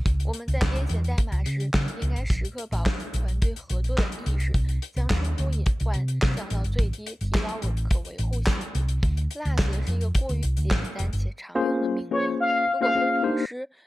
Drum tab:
HH |xxxx-xxxxxxx-xxx|xxxx-xxxxxxx-xxx|xxxx-xxxxxxx-xxx|xxxx-xxxxxxx-xxx|
CP |----x-------x---|----x-------x---|----x-------x---|----x-------x---|
SD |----o-------o---|----o-------o---|----o-------o---|----o-------o---|
BD |o---o---o---o---|o---o---o---o---|o---o---o---o---|o---o---o---o---|

HH |xxxx-xxxxxxx-xxx|----------------|
CP |----x-------x---|----------------|
SD |----o-------o---|----------------|
BD |o---o---o---o---|----------------|